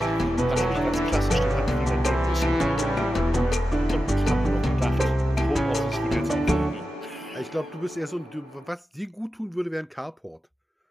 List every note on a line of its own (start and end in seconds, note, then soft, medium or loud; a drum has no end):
0.00 0.16 A1 loud
0.00 0.27 E3 loud
0.00 0.32 E3 medium
0.00 0.32 E4 medium
0.00 0.32 G4 medium
0.00 high conga soft
0.00 low agogo loud
0.00 claves medium
0.00 maracas soft
0.20 1.07 E1 loud
0.20 cowbell medium
0.20 high conga medium
0.20 low timbale medium
0.20 maracas soft
0.37 0.69 B2 medium
0.37 0.69 B3 medium
0.37 0.69 B4 loud
0.37 high conga medium
0.37 low agogo medium
0.37 maracas medium
0.56 0.91 F#3 loud
0.56 cowbell loud
0.56 high conga soft
0.56 low agogo loud
0.56 claves medium
0.56 maracas loud
0.75 1.06 D3 medium
0.75 1.06 D4 medium
0.75 1.06 E4 medium
0.75 high conga soft
0.75 maracas soft
0.93 1.10 E3 loud
0.93 cowbell medium
0.93 high conga medium
0.93 low timbale medium
0.93 low agogo medium
0.93 maracas soft
1.12 1.64 G1 loud
1.12 1.28 D3 medium
1.12 1.20 E3 medium
1.12 1.28 D4 medium
1.12 1.28 G4 medium
1.12 low agogo medium
1.12 maracas medium
1.30 1.46 B2 medium
1.30 1.65 C#3 loud
1.30 1.46 B3 medium
1.30 1.46 B4 medium
1.30 cowbell loud
1.30 high conga soft
1.30 low conga medium
1.30 low agogo loud
1.30 claves medium
1.30 maracas loud
1.49 1.80 D3 medium
1.49 1.80 D4 medium
1.49 1.80 G4 medium
1.49 high conga soft
1.49 maracas soft
1.67 2.54 C2 medium
1.67 2.02 D3 medium
1.67 cowbell medium
1.67 high conga medium
1.67 low timbale medium
1.67 low agogo medium
1.67 maracas soft
1.86 2.01 E3 medium
1.86 2.02 E4 medium
1.86 2.02 G4 medium
1.86 high conga medium
1.86 low agogo medium
1.86 maracas medium
2.04 2.35 C3 medium
2.04 2.78 E3 loud
2.04 2.35 C4 medium
2.04 2.36 C5 medium
2.04 cowbell loud
2.04 high conga soft
2.04 low agogo loud
2.04 claves medium
2.04 maracas loud
2.24 high conga soft
2.24 maracas soft
2.41 2.57 E3 medium
2.41 2.57 E4 medium
2.41 2.57 G4 medium
2.41 cowbell medium
2.41 high conga loud
2.41 high timbale medium
2.41 low agogo loud
2.41 claves medium
2.41 maracas soft
2.60 3.12 A1 loud
2.60 2.90 C#3 loud
2.60 2.90 C#4 medium
2.60 2.91 C#5 medium
2.60 cowbell medium
2.60 high bongo medium
2.60 high timbale medium
2.60 maracas medium
2.78 3.16 G3 loud
2.78 cowbell loud
2.78 high conga soft
2.78 high timbale loud
2.78 low agogo medium
2.78 maracas medium
2.97 3.28 E3 medium
2.97 3.28 E4 medium
2.97 3.28 G4 medium
2.97 low bongo medium
2.97 high conga soft
2.97 low timbale medium
2.97 low agogo loud
2.97 claves medium
2.97 maracas soft
3.15 4.02 E1 loud
3.15 3.34 E3 medium
3.15 cowbell medium
3.15 low bongo loud
3.15 high conga medium
3.15 maracas soft
3.34 3.49 B2 medium
3.34 3.42 C#3 medium
3.34 3.50 B3 medium
3.34 3.50 B4 medium
3.34 low bongo medium
3.34 high conga medium
3.34 low timbale medium
3.34 low agogo medium
3.34 maracas medium
3.52 cowbell loud
3.52 high conga soft
3.52 low agogo loud
3.52 claves medium
3.52 maracas loud
3.72 4.02 D3 medium
3.72 4.02 D4 medium
3.72 4.02 E4 medium
3.72 high conga soft
3.72 maracas soft
3.89 cowbell medium
3.89 high conga loud
3.89 low timbale medium
3.89 low agogo medium
3.89 maracas soft
4.08 4.59 G1 loud
4.08 4.23 D3 medium
4.08 4.23 D4 medium
4.08 4.24 G4 medium
4.08 low agogo medium
4.08 maracas medium
4.26 4.42 B2 medium
4.26 4.42 B3 medium
4.26 4.42 B4 medium
4.26 cowbell loud
4.26 high conga soft
4.26 low conga medium
4.26 low agogo loud
4.26 claves medium
4.26 maracas medium
4.44 4.75 D3 medium
4.44 4.75 D4 medium
4.44 4.75 G4 medium
4.44 high conga soft
4.44 low conga medium
4.44 maracas soft
4.63 5.50 C2 loud
4.63 cowbell medium
4.63 high conga medium
4.63 low timbale medium
4.63 low agogo medium
4.63 maracas soft
4.81 4.97 E3 medium
4.81 4.97 E4 medium
4.81 4.97 G4 medium
4.81 high conga medium
4.81 low agogo medium
4.81 maracas medium
4.99 5.30 C3 medium
4.99 5.30 C4 medium
4.99 5.30 C5 medium
4.99 cowbell loud
4.99 high conga soft
4.99 low agogo loud
4.99 claves medium
4.99 maracas medium
5.19 high conga soft
5.19 maracas soft
5.36 5.52 E3 medium
5.36 5.52 E4 medium
5.36 5.53 G4 medium
5.36 cowbell medium
5.36 high conga loud
5.36 low timbale medium
5.36 low agogo loud
5.36 claves medium
5.36 maracas soft
5.55 6.07 A1 loud
5.55 5.86 C#3 loud
5.55 5.86 C#4 medium
5.55 5.86 C#5 medium
5.55 cowbell medium
5.55 maracas medium
5.74 cowbell loud
5.74 high conga soft
5.74 low agogo medium
5.74 maracas loud
5.92 6.23 E3 medium
5.92 6.23 E4 medium
5.92 6.23 G4 medium
5.92 high conga soft
5.92 low agogo loud
5.92 claves medium
5.92 maracas soft
6.11 6.44 D2 loud
6.11 cowbell medium
6.11 high conga medium
6.11 low timbale medium
6.11 maracas soft
6.29 6.45 D3 medium
6.29 6.45 D4 medium
6.29 6.45 D5 medium
6.29 high conga medium
6.29 low agogo loud
6.29 maracas medium
6.47 6.65 D2 loud
6.47 6.66 D3 medium
6.47 6.66 A3 medium
6.47 6.66 C#4 medium
6.47 6.66 D4 medium
6.47 6.66 F#4 medium
6.47 6.66 A4 loud
6.47 low bongo loud
6.47 low conga loud
6.47 low timbale loud
6.47 claves loud
6.47 maracas loud